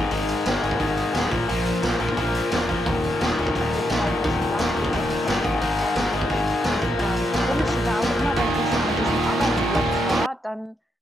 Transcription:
Already playing: G#2 D#3 G#3
0.11 G#1 G#2 D#3 G#3, open hi-hat
0.28 open hi-hat
0.46 G#1 G#2 D#3 G#3, snare, open hi-hat
0.62 G#1 G#2 D#3 G#3, open hi-hat
0.71 kick
0.80 G#1 G#2 D#3 G#3, kick, open hi-hat
0.97 open hi-hat
1.14 D#1 G#2 D#3 G#3, snare, open hi-hat
1.31 A#1 A#2 F3 A#3, kick, open hi-hat
1.48 A#1 A#2 F3 A#3, open hi-hat
1.66 open hi-hat
1.83 A#1 A#2 F3 A#3, snare, open hi-hat
2.00 A#1 A#2 F3 A#3, open hi-hat
2.09 kick
2.17 A#1 A#2 F3 A#3, kick, open hi-hat
2.35 open hi-hat
2.51 F1 A#2 F3 A#3, snare, open hi-hat
2.68 A#2 F3 A#3, kick, open hi-hat
2.85 D#1 D#2 A#2 D#3, kick, open hi-hat
3.04 open hi-hat
3.21 D#1 D#2 A#2 D#3, snare, open hi-hat
3.38 D#1 D#2 A#2 D#3, open hi-hat
3.47 kick
3.55 D#1 D#2 A#2 D#3, kick, open hi-hat
3.73 open hi-hat
3.89 A#1 D#2 A#2 D#3, snare, open hi-hat
4.07 D#2 A#2 D#3, kick, open hi-hat
4.23 D#1 D#2 A#2 D#3, kick, open hi-hat
4.42 open hi-hat
4.58 D#1 D#2 A#2 D#3, snare, open hi-hat
4.75 D#1 D#2 A#2 D#3, open hi-hat
4.85 kick
4.92 D#1 D#2 A#2 D#3, kick, open hi-hat
5.10 open hi-hat
5.27 G1 D#2 A#2 D#3, snare, open hi-hat
5.44 G#1 G#2 D#3 G#3, kick, open hi-hat
5.61 G#1 G#2 D#3 G#3, open hi-hat
5.79 open hi-hat
5.95 G#1 G#2 D#3 G#3, snare, open hi-hat
6.13 G#1 G#2 D#3 G#3, open hi-hat
6.22 kick
6.30 G#1 G#2 D#3 G#3, kick, open hi-hat
6.47 open hi-hat
6.64 D#1 G#2 D#3 G#3, snare, open hi-hat
6.82 A#1 A#2 F3 A#3, kick, open hi-hat
6.98 A#1 A#2 F3 A#3, open hi-hat
7.16 open hi-hat
7.33 A#1 A#2 F3 A#3, snare, open hi-hat
7.51 A#1 A#2 F3 A#3, open hi-hat
7.59 kick
7.67 A#1 A#2 F3 A#3, kick, open hi-hat
7.85 open hi-hat
8.02 F1 A#2 F3 A#3, snare, open hi-hat
8.19 A#2 F3 A#3, kick, open hi-hat
8.36 D#1 D#2 A#2 D#3, kick, open hi-hat
8.54 open hi-hat
8.71 D#1 D#2 A#2 D#3, snare, open hi-hat
8.88 D#1 D#2 A#2 D#3, open hi-hat
8.97 kick
9.06 D#1 D#2 A#2 D#3, kick, open hi-hat
9.23 open hi-hat
9.40 A#1 D#2 A#2 D#3, snare, open hi-hat
9.57 D#2 A#2 D#3, kick, open hi-hat
9.75 D#1 D#2 A#2 D#3, kick, open hi-hat
9.92 open hi-hat
10.09 D#1 D#2 A#2 D#3, snare, open hi-hat

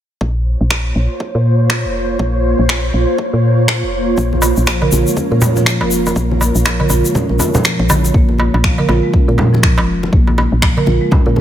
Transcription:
0.20 A#1 A#3 F4 C5 C#5, kick
0.61 A#1
0.70 finger snap, kick
0.96 A#1
1.20 kick
1.35 A#2
1.70 finger snap, kick
1.85 F1
2.19 A#1, kick
2.59 A#1
2.69 finger snap, kick
2.94 A#1
3.18 kick
3.33 A#2
3.68 finger snap, kick
3.83 F1
4.17 A#1 A#3 A#4, kick, shaker
4.33 high conga
4.42 darbuka ka, muted conga, shaker
4.57 A#1, shaker
4.67 F3, finger snap, kick, muted conga, darbuka tek, shaker
4.82 A#4, darbuka ka, darbuka dum
4.92 A#1 F4, muted conga, high conga, shaker
5.06 G#3, shaker
5.17 C#4, kick, high conga, shaker
5.31 A#2 A#4, muted conga
5.41 darbuka ka, darbuka tek, low conga, shaker
5.56 F3, muted conga, high conga, shaker
5.66 F3, finger snap, kick, shaker
5.81 F1, darbuka ka, muted conga
5.91 shaker
6.06 muted conga, darbuka tek, shaker
6.16 A#1 A#3, kick, shaker
6.31 high conga
6.41 darbuka ka, muted conga, shaker
6.55 A#1, shaker
6.65 F3, finger snap, kick, muted conga, darbuka tek, shaker
6.80 A#4, darbuka ka, darbuka dum
6.90 A#1 F4, muted conga, darbuka tek, high conga, shaker
7.05 G#3, shaker
7.15 C#4, kick, high conga, low conga, shaker
7.29 A#1 A#4, muted conga
7.39 darbuka ka, high conga, shaker
7.54 F3, muted conga, low conga, shaker
7.64 F3, finger snap, kick, shaker
7.79 A#1, kick, muted conga
7.90 darbuka ka, high conga, darbuka tek, darbuka dum, shaker
8.05 muted conga, shaker
8.14 A#1 A#3, kick
8.29 high conga
8.38 muted conga, darbuka ka
8.54 A#1, darbuka tek
8.64 F3, finger snap, kick, muted conga
8.78 A#4, darbuka ka, darbuka dum
8.89 A#1 F4, muted conga, darbuka tek, high conga
9.03 G#3
9.13 C#4, kick, high conga
9.28 A#2 A#4, muted conga
9.38 darbuka ka, darbuka tek, low conga
9.53 F3, muted conga, high conga
9.63 F3, finger snap, kick
9.78 F1, darbuka ka, muted conga, darbuka tek
10.03 muted conga
10.13 A#1 A#3, kick
10.27 darbuka tek, high conga
10.38 muted conga, darbuka ka
10.52 A#1
10.62 F3, finger snap, kick, muted conga, darbuka tek
10.77 A#4, darbuka ka, darbuka dum
10.86 A#1 F4, muted conga, high conga
11.01 G#3
11.11 C#4, kick, high conga, darbuka tek, low conga
11.26 A#2 A#4, muted conga
11.36 high conga

